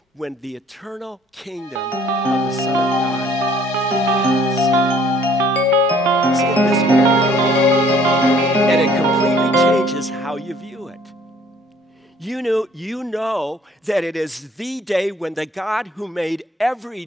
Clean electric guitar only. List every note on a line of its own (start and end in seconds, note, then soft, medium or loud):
1.75 1.97 G#4 medium
2.08 2.30 G4 medium
2.75 2.96 F4 medium
3.41 3.63 G4 medium
3.74 3.96 G#4 medium
4.08 4.29 G4 medium
4.73 4.95 F4 medium
5.40 5.62 G4 medium
5.73 5.95 G#4 medium
6.06 6.28 F4 medium
6.39 6.61 C4 medium
6.72 6.94 D#4 medium
7.05 7.27 A#4 medium
7.39 7.60 F4 medium
7.72 7.93 G#4 medium
8.05 8.27 F4 medium
8.38 8.60 C4 medium
8.71 8.93 D#4 medium
9.04 9.26 A#4 medium
9.37 9.53 F4 medium
9.54 9.70 F4 medium